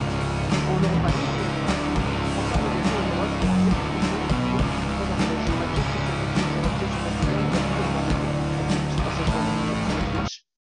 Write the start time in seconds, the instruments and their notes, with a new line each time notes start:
Already playing: picked electric bass C#1, distorted electric guitar C#2 C#3
0.09 snare
0.21 open hi-hat
0.49 picked electric bass D1, distorted electric guitar D2 D3, snare, open hi-hat
0.79 picked electric bass E1, distorted electric guitar E2 E3, snare
0.94 floor tom
1.08 picked electric bass C#1, distorted electric guitar C#2 C#3, kick, splash, crash
1.38 open hi-hat
1.67 picked electric bass D1, distorted electric guitar D2 D3, snare, open hi-hat
1.96 picked electric bass C#1, distorted electric guitar C#2 C#3, kick, open hi-hat
2.25 open hi-hat
2.42 snare
2.54 picked electric bass D1, distorted electric guitar D2 D3, kick, open hi-hat
2.83 picked electric bass C#1, distorted electric guitar C#2 C#3, snare, open hi-hat
3.13 open hi-hat
3.42 picked electric bass F#1, distorted electric guitar F#2 F#3, kick, open hi-hat
3.71 picked electric bass D1, distorted electric guitar D2 D3, kick, open hi-hat
4.00 snare, open hi-hat
4.30 picked electric bass B1, distorted electric guitar B2 B3, kick, open hi-hat
4.59 picked electric bass C#1, distorted electric guitar C#2 C#3, kick, open hi-hat
4.76 snare
4.89 open hi-hat
5.18 picked electric bass D1, distorted electric guitar D2 D3, snare, open hi-hat
5.47 picked electric bass E1, distorted electric guitar E2 E3, kick, snare, open hi-hat
5.76 picked electric bass C#1, distorted electric guitar C#2 C#3, kick, crash
6.06 open hi-hat
6.35 picked electric bass D1, distorted electric guitar D2 D3, snare, open hi-hat
6.64 picked electric bass C#1, distorted electric guitar C#2 C#3, kick, open hi-hat
6.93 open hi-hat
7.10 snare
7.22 picked electric bass D1, distorted electric guitar D2 D3, kick, open hi-hat
7.51 picked electric bass C#1, distorted electric guitar C#2 C#3, snare, open hi-hat
7.81 snare, open hi-hat
8.10 picked electric bass D1, distorted electric guitar D2 D3, kick, open hi-hat
8.39 open hi-hat
8.68 snare, open hi-hat
8.97 picked electric bass C#1, distorted electric guitar C#2 C#3, kick, open hi-hat
9.27 picked electric bass A1, distorted electric guitar A2 A3, kick, open hi-hat
9.44 snare
9.56 open hi-hat
9.85 picked electric bass C#1, distorted electric guitar C#2 C#3, snare
10.01 kick
10.15 mid tom